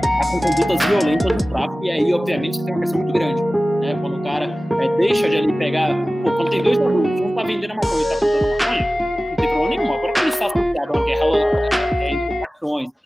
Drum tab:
CC |--------------------------------|--------------------------------|--------------------------------|--------------------------------|
HH |x---o---xxxxx---x---x---x---x---|--------------------------------|--------------------------------|--------------------------------|
CP |----------------x---------------|--------------------------------|--------------------------------|--------------------------------|
SD |------------r-------------r-----|--------------------------------|--------------------------------|--------------------------------|

CC |--------------------------------|x-------------------------------|--------------------------------|--------------------------------|
HH |--------------------------------|--------------------------------|--------------------------------|--------------------------------|
CP |--------------------------------|----------------x---------------|----------------x---------------|----------------x---------------|
SD |--------------------------------|--------------------------------|--------------------------------|--------------------------------|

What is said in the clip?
a condutas violentas no tráfico, e aí, obviamente, você tem uma questão muito grande né? Quando o cara é, deixa de ali pegar, pô, quando tem dois adultos, um tá vendendo a maconha e tá comprando maconha, não tem problema nenhum. Agora, quando está associado a uma guerra é, entre facções,